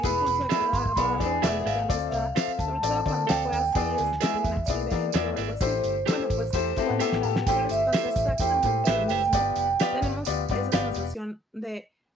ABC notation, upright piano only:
X:1
M:4/4
L:1/8
Q:1/4=129
K:Am
V:1 name="Upright piano"
[B,E^GB] z [B,EGe] z [B,EGd] [B,EGd] [B,EGd] z | [CFAd] z [CFAe] z [CFAd] [CFAd] [CFAd] z | [B,E^Gd] z [B,EGe] z [B,EGd] [B,EGd] [B,EGd] z | [A,EGc] z [A,EGA] z [A,EGc] [A,EGce] [A,EGAg] a |
[A,EGc] z [A,EGc] z [A,EGc] [A,EGc] [A,EGB] z | [B,FGd] z [B,FGd] z [B,FGd] [B,FGd] [B,FGd] z |]